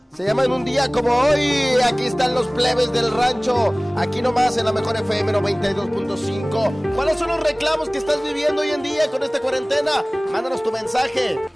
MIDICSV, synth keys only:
0, 0, Header, 1, 2, 480
1, 0, Start_track
1, 0, Key_signature, -1, "minor"
1, 0, Tempo, 410959
1, 313, Time_signature, 4, 2, 24, 8
1, 13402, End_track
2, 0, Start_track
2, 0, Title_t, "Synth keys"
2, 0, Program_c, 0, 88
2, 312, Note_on_c, 0, 50, 87
2, 533, Control_c, 0, 64, 127
2, 551, Note_on_c, 0, 53, 81
2, 1037, Note_on_c, 0, 62, 81
2, 1269, Note_on_c, 0, 74, 95
2, 1500, Note_off_c, 0, 50, 0
2, 1514, Note_on_c, 0, 50, 78
2, 1734, Note_off_c, 0, 53, 0
2, 1748, Note_on_c, 0, 53, 84
2, 1998, Note_on_c, 0, 57, 81
2, 2221, Note_off_c, 0, 50, 0
2, 2235, Note_off_c, 0, 62, 0
2, 2235, Note_on_c, 0, 50, 91
2, 2459, Note_off_c, 0, 53, 0
2, 2471, Note_off_c, 0, 74, 0
2, 2473, Note_on_c, 0, 53, 78
2, 2952, Note_on_c, 0, 62, 85
2, 3187, Note_on_c, 0, 74, 101
2, 3196, Note_off_c, 0, 57, 0
2, 3420, Note_off_c, 0, 50, 0
2, 3434, Note_on_c, 0, 50, 77
2, 3661, Note_off_c, 0, 53, 0
2, 3675, Note_on_c, 0, 53, 82
2, 3921, Note_on_c, 0, 57, 72
2, 4150, Note_off_c, 0, 74, 0
2, 4153, Note_off_c, 0, 62, 0
2, 4153, Note_on_c, 0, 43, 91
2, 4154, Note_off_c, 0, 50, 0
2, 4154, Note_off_c, 0, 53, 0
2, 4157, Note_off_c, 0, 57, 0
2, 4171, Control_c, 0, 64, 0
2, 4369, Control_c, 0, 64, 127
2, 4398, Note_on_c, 0, 50, 77
2, 4638, Note_on_c, 0, 55, 89
2, 4879, Note_on_c, 0, 58, 84
2, 5118, Note_on_c, 0, 62, 94
2, 5341, Note_off_c, 0, 43, 0
2, 5355, Note_on_c, 0, 43, 80
2, 5576, Note_off_c, 0, 50, 0
2, 5591, Note_on_c, 0, 50, 77
2, 5815, Note_off_c, 0, 55, 0
2, 5829, Note_on_c, 0, 55, 86
2, 6056, Note_off_c, 0, 43, 0
2, 6070, Note_on_c, 0, 43, 89
2, 6077, Note_off_c, 0, 58, 0
2, 6306, Note_off_c, 0, 50, 0
2, 6316, Note_off_c, 0, 62, 0
2, 6320, Note_on_c, 0, 50, 78
2, 6541, Note_off_c, 0, 55, 0
2, 6555, Note_on_c, 0, 55, 81
2, 6796, Note_on_c, 0, 58, 90
2, 7029, Note_on_c, 0, 62, 97
2, 7262, Note_off_c, 0, 43, 0
2, 7276, Note_on_c, 0, 43, 75
2, 7504, Note_off_c, 0, 50, 0
2, 7518, Note_on_c, 0, 50, 82
2, 7747, Note_off_c, 0, 55, 0
2, 7761, Note_on_c, 0, 55, 79
2, 7991, Note_off_c, 0, 62, 0
2, 7995, Note_off_c, 0, 43, 0
2, 7995, Note_off_c, 0, 58, 0
2, 7996, Note_off_c, 0, 50, 0
2, 7997, Note_off_c, 0, 55, 0
2, 8009, Control_c, 0, 64, 0
2, 8209, Control_c, 0, 64, 127
2, 11848, Control_c, 0, 64, 0
2, 13402, End_track
0, 0, End_of_file